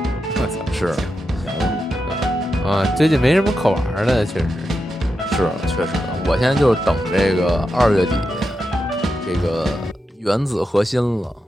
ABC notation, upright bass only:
X:1
M:4/4
L:1/8
Q:"Swing" 1/4=194
K:E
V:1 name="Upright bass" clef=bass
A,,, z C,, z =D,, z E,, ^D,, | E,,, z G,,, z B,,, z =D,, B,,, | E,,, z G,,, z A,,, z B,,, B,,, | A,,, z C,, z E,, z F,, E,, |
A,,, z C,, z =D,, z E,, F,, | A,,, z C,, z E,, z F,, E,, | E,,, z G,,, z A,,, z B,,, C,, | B,,, z D,, z F,, z A,, F,, |]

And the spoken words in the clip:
我操，是行，行吧？嗯啊，最近没什么可玩的，确实是。是，确实，我现在就等这个二月底这个原子核心了。